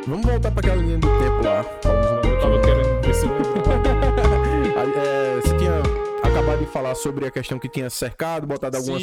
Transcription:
0.03 muted clean electric guitar stroke, closed hi-hat
0.23 A#1, closed hi-hat
0.43 closed hi-hat
0.63 G#1 D#4 G#4 A#4, closed hi-hat
1.02 G1 G#4, kick, cross-stick, closed hi-hat
1.23 closed hi-hat
1.43 D#4 G#4 A#4 D#5, closed hi-hat
1.63 closed hi-hat
1.83 F1 D5, closed hi-hat
2.03 closed hi-hat
2.23 F1 D#4 G#4 A#4 C5, closed hi-hat
2.46 G#1
2.63 A#1, kick, cross-stick, closed hi-hat
2.84 closed hi-hat
3.03 E1 D#4 G#4 A#4, closed hi-hat
3.24 G#4, muted clean electric guitar stroke, closed hi-hat
3.44 closed hi-hat
3.64 F1, closed hi-hat
3.84 G#1 D#4 G#4 C5, closed hi-hat
4.04 kick, closed hi-hat
4.24 C2, kick, cross-stick, closed hi-hat
4.45 closed hi-hat
4.64 D#4 G#4 C5, closed hi-hat
4.85 closed hi-hat
5.05 closed hi-hat
5.25 closed hi-hat
5.44 D#2 D#4 G#4 C5, closed hi-hat
5.65 closed hi-hat
5.84 kick, cross-stick, closed hi-hat
6.05 closed hi-hat
6.24 A#1 D4 F4 A#4, kick, crash

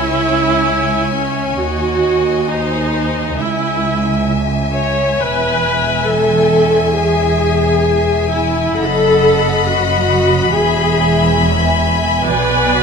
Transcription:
Already playing: C#2 E4 C#5 E5 G#5
1.14 C#4
1.60 D#2 F#4 D#5
2.50 D#4 C5
3.38 C#2 E4 E5 G#5
4.74 C#5
5.19 E1 E2 B4 G#5
6.07 A4
6.95 G#4
8.31 E4
8.79 F#1 F#2 A4 D#5 F#5 B5
9.68 F#4
10.54 E1 E2 G#4 E5 G#5
12.26 B1 B2 B4 D5 G#5

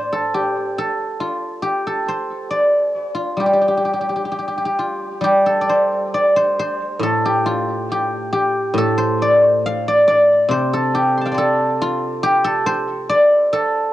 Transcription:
Already playing: A2 G4 A4 C5 D5 F5
0.13 A4
0.34 G4
0.78 A4
1.20 F4
1.62 G4
1.87 A4
2.08 C5
2.51 D5
3.14 F4
3.37 G3 G4
3.46 G4
3.53 G4
3.61 G4
3.68 G4
3.77 G4
3.85 G4
3.93 G4
4.01 G4
4.09 G4
4.16 G4
4.25 G4
4.31 G4
4.39 G4
4.48 G4
4.58 G4
4.65 G4
4.79 F4
5.21 G3 G4
5.46 A4
5.61 D5
5.69 C5
6.14 D5
6.36 C5
6.59 C5
6.99 A2 A4
7.25 G4
7.46 F4
7.92 G4
8.33 G4
8.74 A2
8.78 A4
8.98 C5
9.22 D5
9.48 C5
9.66 F5
9.88 D5
10.08 D5
10.49 C3 C5
10.73 A4
10.95 G4
11.17 A5 C6
11.25 F5 G5
11.32 C5 D5
11.38 A4
11.81 F4
12.23 G4
12.44 A4
12.66 C5
13.09 D5
13.53 A4

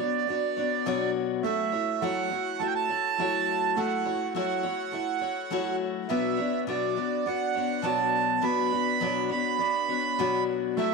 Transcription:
Already playing: B3 D4 F#4 D5
0.00 B3 D4 F#4 C#5
0.27 B3 D4 F#4 C#5
0.56 B3 D4 F#4 C#5
0.86 B2 F#3 B3 D4 F#4 C#5
1.43 F#3 A3 E4 F#4 C#5 E5
1.72 E4 F#4 C#5
2.01 F#3 A3 E4 F#4 C#5 F#5
2.30 E4 F#4 C#5
2.60 A3 E4 F#4 C#5 A5
2.66 G5
2.75 A5
2.89 E4 F#4 C#5
3.18 F#3 A3 E4 F#4 C#5
3.76 F#3 A3 E4 F#4 C#5 F#5
4.06 E4 F#4 C#5
4.35 F#3 A3 E4 F#4 C#5 F#5
4.63 E4 F#4 C#5
4.92 A3 E4 F#4 C#5
5.21 E4 F#4 C#5
5.50 F#3 A3 E4 F#4 C#5
6.09 B2 F#3 B3 D4 F#4 C#5 E5
6.37 B3 D4 F#4 C#5
6.67 B2 F#3 B3 D4 F#4 C#5 D5
6.95 B3 D4 F#4 C#5
7.26 B3 D4 F#4 C#5 F#5
7.55 B3 D4 F#4 C#5
7.82 B2 F#3 B3 D4 F#4 C#5 A5
8.42 B2 F#3 B3 D4 F#4 C#5 B5
8.71 B3 D4 F#4 C#5
9.00 B2 F#3 B3 D4 F#4 C#5
9.29 B3 D4 F#4 C#5 B5
9.59 B3 D4 F#4 C#5
9.89 B3 D4 F#4 C#5
10.18 B2 F#3 B3 D4 F#4 C#5
10.77 F#3 A3 E4 F#4 C#5 E5

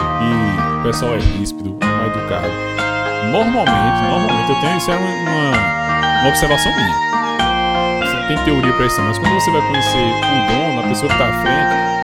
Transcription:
Already playing: D#2 D#3 F3 D#5
0.00 G4
0.31 D#3 D#4
0.45 shaker
0.57 A#3 G4, ride
0.92 D#4
1.07 shaker
1.20 kick, crash
1.81 G#1 G#2 G#3 C5 D#5, shaker
2.16 D#3 D#4
2.43 C4 G#4
2.78 D#4 F5, shaker
3.06 G#4
3.40 C4 D#4
3.55 shaker
3.67 A#1 A#2 A#3 C#5 G5, shaker
4.02 F3 F4
4.29 C#4 A#4 G#5
4.64 F4, shaker
4.91 F4 A#4
5.26 C#4 F4
5.40 shaker
5.52 D#2 G3 A#4 F5, shaker
5.87 D#3 G4
6.03 G5
6.15 A#3 A#4
6.50 D#4 G#5, shaker
6.76 G4 A#4 A#5
7.13 A#3 G4
7.26 G#5, shaker
7.38 A#1 A#2 A#3 C5 G5, shaker
7.75 F3 F4
8.01 C#4 A#4 F5
8.21 A#4
8.36 C2 D#4 F4, shaker
8.49 F4
8.62 A#1 F4 A#4 D#5, shaker
8.81 shaker
8.98 G#1 C#4 F4, shaker
9.23 G#1 G#2 G#3 C5 A#5, kick, ride, shaker
9.59 D#3 D#4, ride
9.74 G#5
9.86 C4 G#4, ride
10.21 D#4 G5, shaker
10.48 G#4, snare, ride
10.82 G#2 D#4
11.09 A#1 A#2 A#3 A#4 F5, kick, ride, shaker
11.43 F3 F4 G5, ride
11.71 C#4 A#4, ride

